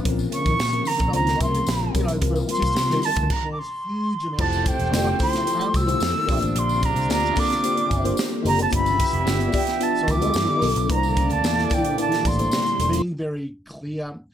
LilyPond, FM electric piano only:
\new Staff \with { instrumentName = "FM electric piano" } { \time 4/4 \key f \major \tempo 4 = 111 <f c' des' bes'>8 <f c' des' bes'>8 r16 <f c' des' bes'>8 r16 <f c' des' c''>8 <f c' des' bes'>8. r16 <f c' des' bes'>8 | <g c' f' bes'>8 <g c' f' bes'>8 r16 <g c' f' bes'>8 r2 r16 | <a e' f' g' c''>8. r16 <a e' f' g' c''>8 <a e' f' g' c''>8 <a e' f' g' a'>8 r16 <a e' f' g' c''>8 r16 <bes c' d' f' g' c''>8~ | <bes c' d' f' g' c''>8. r16 <bes d' f' g' d''>8 <bes d' g' a'>8 <bes d' f' g' c''>8 r16 <bes d' f' g' c''>8 r16 <bes d' f' g' c''>8 |
<b d' f' g' d''>8. r16 <b d' f' g' e''>8 <b d' f' g' d''>8 <b d' f' g' d''>8 r16 <b d' f' g' a'>8 r16 <b d' f' g' a'>8 | <a bes d' e' b' c''>8. r16 <bes d' e' a' d''>8 <bes d' e' a' d''>8 <bes d' e' a' d''>8 r16 <bes d' e' a' c''>8 r16 <bes d' e' a' c''>8 | }